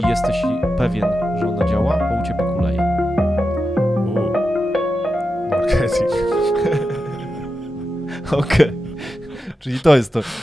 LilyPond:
<<
  \new Staff \with { instrumentName = "Grand piano" } { \time 4/4 \key f \minor \tempo 4 = 153 f''8 ees''4 des''8 r8 ees''8 f''4 | des''8. ees''16 f''4 des''4 f''4 | ees''8 des''4 c''8 r8 des''8 ees''4 | des''8. ees''16 f''4 ees''8 des''8 c''8 bes'8 |
aes'2. r4 | r1 | }
  \new Staff \with { instrumentName = "Ambient pad" } { \time 4/4 \key f \minor << { aes'1 | f'1~ | f'1 | des''1 |
<f c' aes'>1~ | <f c' aes'>1 | } \\ { <f c'>1 | <des aes>1 | <g ees'>1 | bes1 |
r1 | r1 | } >> }
  \new Staff \with { instrumentName = "Synth pluck" } { \clef bass \time 4/4 \key f \minor f8 f8 c'8 f8 f8 f8 f8 f'8 | f8 f8 des'8 f8 f8 f8 f8 f'8 | g8 g8 ees'8 g8 g8 g8 g8 f'8 | r1 |
r1 | r1 | }
  \new Staff \with { instrumentName = "808-style bass" } { \clef bass \time 4/4 \key f \minor f,,4 r8 ees,,2~ ees,,8 | des,8 des,2 des,4. | ees,4. bes,4. r4 | r1 |
r1 | r1 | }
>>